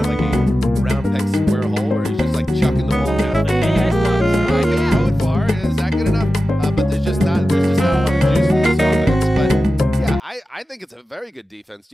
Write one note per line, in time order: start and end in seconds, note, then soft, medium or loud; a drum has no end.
0.00 0.16 D2 medium
0.00 0.14 B3 medium
0.00 0.47 B3 medium
0.00 0.14 B4 medium
0.00 high conga soft
0.00 maracas medium
0.04 0.48 D3 medium
0.04 high bongo medium
0.18 0.32 D2 medium
0.18 0.31 F3 medium
0.18 0.31 F4 medium
0.18 high bongo soft
0.18 high conga soft
0.18 high timbale medium
0.33 0.99 C2 medium
0.33 0.57 B2 medium
0.33 0.57 B3 medium
0.33 high bongo soft
0.33 low bongo medium
0.33 high conga medium
0.33 high timbale medium
0.33 low timbale medium
0.33 claves medium
0.33 maracas medium
0.47 high bongo soft
0.47 high conga medium
0.47 maracas soft
0.61 0.74 A#2 medium
0.61 0.74 A#3 medium
0.61 high bongo medium
0.61 high conga soft
0.61 maracas medium
0.76 1.00 G3 medium
0.76 1.00 G4 medium
0.76 high bongo soft
0.76 high conga soft
0.76 maracas medium
0.90 high bongo medium
0.90 high conga medium
0.90 high timbale medium
0.90 low timbale medium
0.90 claves medium
0.90 maracas medium
1.04 1.44 G2 medium
1.04 1.28 A#3 medium
1.04 1.28 A#4 medium
1.04 high conga soft
1.04 maracas soft
1.19 high bongo medium
1.19 high conga soft
1.19 high timbale medium
1.19 maracas medium
1.33 1.57 D#3 medium
1.33 1.57 D#4 medium
1.33 high bongo soft
1.33 high conga soft
1.33 high timbale medium
1.33 claves medium
1.33 maracas medium
1.47 2.14 G#2 medium
1.47 high bongo soft
1.47 low bongo medium
1.47 high conga medium
1.47 low timbale medium
1.47 maracas medium
1.62 1.86 F#3 medium
1.62 1.86 F#4 medium
1.62 high bongo soft
1.62 high timbale medium
1.62 maracas soft
1.76 high bongo medium
1.76 high conga soft
1.76 high timbale medium
1.76 claves medium
1.76 maracas medium
1.90 2.02 C4 medium
1.90 2.02 C5 medium
1.90 high bongo soft
1.90 high conga soft
2.05 2.17 F#3 medium
2.05 2.17 F#4 medium
2.05 high bongo medium
2.05 high conga medium
2.05 high timbale medium
2.05 low timbale medium
2.05 maracas medium
2.19 2.46 D#2 medium
2.19 2.43 C4 medium
2.19 2.43 C5 medium
2.19 high timbale medium
2.19 claves medium
2.19 maracas soft
2.33 high bongo medium
2.33 high conga soft
2.33 maracas medium
2.47 2.61 D#2 medium
2.47 2.60 F#3 medium
2.47 2.60 F#4 medium
2.47 high bongo soft
2.47 high conga soft
2.47 high timbale medium
2.47 maracas soft
2.61 3.28 C#2 medium
2.61 2.86 C3 medium
2.61 2.86 C4 medium
2.61 high bongo soft
2.61 low bongo medium
2.61 high conga medium
2.61 high timbale medium
2.61 low timbale medium
2.61 claves medium
2.61 maracas medium
2.76 high bongo soft
2.76 high conga medium
2.76 maracas soft
2.90 3.02 C#3 medium
2.90 3.05 D#3 medium
2.90 3.04 B3 medium
2.90 3.03 C#4 medium
2.90 high bongo medium
2.90 high conga soft
2.90 maracas medium
3.04 3.32 F#3 medium
3.04 3.28 G#3 medium
3.04 3.33 D#4 medium
3.04 3.29 G#4 medium
3.04 high bongo soft
3.04 high conga soft
3.04 maracas medium
3.19 high bongo medium
3.19 high conga medium
3.19 high timbale medium
3.19 low timbale medium
3.19 claves medium
3.19 maracas medium
3.33 3.73 G#1 medium
3.33 3.41 G#3 medium
3.33 3.57 C#4 medium
3.33 3.41 E4 medium
3.33 3.57 C#5 medium
3.33 high conga soft
3.33 maracas soft
3.48 3.65 B3 medium
3.48 3.64 F#4 medium
3.48 high bongo medium
3.48 high conga soft
3.48 high timbale medium
3.48 maracas medium
3.62 3.86 E3 medium
3.62 3.93 F#3 medium
3.62 3.93 D#4 medium
3.62 3.86 E4 medium
3.62 high bongo soft
3.62 high conga soft
3.62 high timbale medium
3.62 claves medium
3.62 maracas medium
3.76 4.43 A#1 medium
3.76 high bongo soft
3.76 low bongo medium
3.76 high conga medium
3.76 low timbale medium
3.76 maracas medium
3.90 4.15 G#3 medium
3.90 4.22 A#3 medium
3.90 4.22 G4 loud
3.90 4.15 G#4 medium
3.90 high bongo soft
3.90 high timbale medium
3.90 maracas soft
4.05 high bongo medium
4.05 high conga soft
4.05 high timbale medium
4.05 claves medium
4.05 maracas medium
4.19 4.51 G#3 medium
4.19 4.31 C#4 medium
4.19 4.52 F4 loud
4.19 4.32 C#5 medium
4.19 high bongo soft
4.19 high conga soft
4.33 4.46 G#3 medium
4.33 4.46 G#4 medium
4.33 high bongo medium
4.33 high conga medium
4.33 high timbale medium
4.33 low timbale medium
4.33 maracas medium
4.48 4.89 D#2 medium
4.48 4.65 C4 medium
4.48 4.72 C#4 medium
4.48 4.66 G#4 loud
4.48 4.72 C#5 medium
4.48 high timbale medium
4.48 claves medium
4.48 maracas soft
4.63 5.06 A#3 medium
4.63 5.07 F4 medium
4.63 high bongo medium
4.63 high conga soft
4.63 maracas medium
4.77 4.89 A#3 medium
4.77 4.89 A#4 medium
4.77 high bongo soft
4.77 high conga soft
4.77 high timbale medium
4.77 maracas medium
4.91 5.58 G#1 medium
4.91 5.16 C#3 medium
4.91 5.16 C#4 medium
4.91 high bongo soft
4.91 low bongo medium
4.91 high conga medium
4.91 high timbale medium
4.91 low timbale medium
4.91 claves medium
4.91 maracas medium
5.06 high bongo soft
5.06 high conga medium
5.06 maracas soft
5.20 5.33 C3 medium
5.20 5.33 C4 medium
5.20 high bongo medium
5.20 high conga soft
5.20 maracas medium
5.35 5.58 G3 medium
5.35 5.59 G4 medium
5.35 high bongo soft
5.35 high conga soft
5.48 high bongo medium
5.48 high conga medium
5.48 high timbale medium
5.48 low timbale medium
5.48 claves medium
5.48 maracas medium
5.63 6.03 D#2 medium
5.63 5.87 C4 medium
5.63 5.87 C5 medium
5.63 high conga soft
5.63 maracas soft
5.77 high bongo medium
5.77 high conga soft
5.77 high timbale medium
5.77 maracas medium
5.91 6.16 D#3 medium
5.91 6.16 D#4 medium
5.91 high bongo soft
5.91 high conga soft
5.91 high timbale medium
5.91 claves medium
6.06 6.73 G#1 medium
6.06 high bongo soft
6.06 low bongo medium
6.06 high conga medium
6.06 low timbale medium
6.06 maracas medium
6.20 6.44 G3 medium
6.20 6.44 G4 medium
6.20 high bongo soft
6.20 high timbale medium
6.20 maracas soft
6.35 high bongo medium
6.35 high conga soft
6.35 high timbale medium
6.35 claves medium
6.35 maracas medium
6.49 6.61 C4 medium
6.49 6.61 C5 medium
6.49 high bongo soft
6.49 high conga soft
6.63 6.76 G3 medium
6.63 6.76 G4 medium
6.63 high bongo medium
6.63 high conga medium
6.63 high timbale medium
6.63 low timbale medium
6.63 maracas medium
6.77 7.18 C#2 medium
6.77 7.01 C#4 medium
6.77 7.02 C#5 medium
6.77 high timbale medium
6.77 claves medium
6.77 maracas soft
6.92 high bongo medium
6.92 high conga soft
6.92 maracas medium
7.06 7.18 G#3 medium
7.06 7.18 G#4 medium
7.06 high conga soft
7.06 low timbale medium
7.06 maracas soft
7.20 7.87 F#2 medium
7.20 7.44 C#3 medium
7.20 7.44 C#4 medium
7.20 high conga medium
7.20 low timbale medium
7.20 claves medium
7.20 maracas medium
7.35 low bongo medium
7.35 high conga medium
7.35 low timbale medium
7.35 maracas soft
7.49 7.73 C#3 medium
7.49 7.77 C#3 medium
7.49 7.77 A#3 medium
7.49 7.74 C#4 medium
7.49 7.74 C#5 medium
7.49 high bongo medium
7.49 maracas medium
7.63 high conga soft
7.63 high timbale medium
7.63 maracas medium
7.78 7.90 F3 medium
7.78 8.07 F3 medium
7.78 8.10 C4 medium
7.78 7.90 F4 medium
7.78 7.90 F5 medium
7.78 high bongo soft
7.78 high conga medium
7.78 high timbale medium
7.78 low timbale medium
7.78 claves medium
7.78 maracas medium
7.92 8.32 C#2 medium
7.92 8.17 F#3 medium
7.92 8.17 F#4 medium
7.92 8.17 F#5 medium
7.92 maracas soft
8.07 8.23 F3 medium
8.07 8.23 C#4 medium
8.07 high bongo medium
8.07 high conga soft
8.07 high timbale medium
8.07 maracas medium
8.21 8.45 C#3 medium
8.21 8.37 D#3 medium
8.21 8.38 C4 medium
8.21 8.45 C#4 medium
8.21 8.45 C#5 medium
8.21 high conga soft
8.21 high timbale medium
8.21 claves medium
8.21 maracas medium
8.35 9.02 D#2 medium
8.35 8.52 F3 medium
8.35 8.53 C#4 medium
8.35 high bongo medium
8.35 low bongo medium
8.35 high conga medium
8.35 low timbale medium
8.35 maracas medium
8.50 8.64 F#3 medium
8.50 8.74 F#3 medium
8.50 8.65 D#4 medium
8.50 8.74 F#4 medium
8.50 8.74 F#5 medium
8.50 high conga medium
8.50 high timbale medium
8.50 maracas soft
8.64 8.71 A#3 medium
8.64 8.72 F4 loud
8.64 high bongo medium
8.64 high timbale medium
8.64 claves medium
8.64 maracas medium
8.78 9.08 F#3 medium
8.78 9.03 A#3 medium
8.78 9.09 D#4 loud
8.78 9.03 A#4 medium
8.78 9.03 A#5 medium
8.78 high bongo soft
8.78 high conga soft
8.78 maracas medium
8.92 high bongo medium
8.92 high conga medium
8.92 high timbale medium
8.92 low timbale medium
8.92 maracas medium
9.07 9.34 G#1 medium
9.07 9.65 C4 medium
9.07 9.31 C4 medium
9.07 9.65 F#4 medium
9.07 9.31 C5 medium
9.07 9.32 C6 medium
9.07 high bongo soft
9.07 high conga soft
9.07 low conga medium
9.07 high timbale medium
9.07 claves medium
9.07 maracas soft
9.21 high bongo medium
9.21 high conga soft
9.21 maracas medium
9.36 9.49 C2 medium
9.36 9.48 F#3 medium
9.36 9.48 F#4 medium
9.36 9.49 F#5 medium
9.36 high bongo soft
9.36 high conga soft
9.36 high timbale medium
9.50 10.16 C#2 medium
9.50 9.75 D#3 medium
9.50 9.75 D#4 medium
9.50 9.75 D#5 medium
9.50 high bongo medium
9.50 low bongo medium
9.50 high conga medium
9.50 high timbale medium
9.50 low timbale medium
9.50 claves medium
9.50 maracas medium
9.65 high conga medium
9.65 high timbale medium
9.65 maracas soft
9.78 10.03 C3 medium
9.78 10.03 C4 medium
9.78 10.03 C5 medium
9.78 high bongo medium
9.78 maracas medium
9.93 high conga soft
9.93 high timbale medium
9.93 maracas medium
10.07 10.20 F3 medium
10.07 10.20 F4 medium
10.07 10.20 F5 medium
10.07 high bongo medium
10.07 high conga medium
10.07 high timbale medium
10.07 low timbale medium
10.07 claves medium
10.07 maracas medium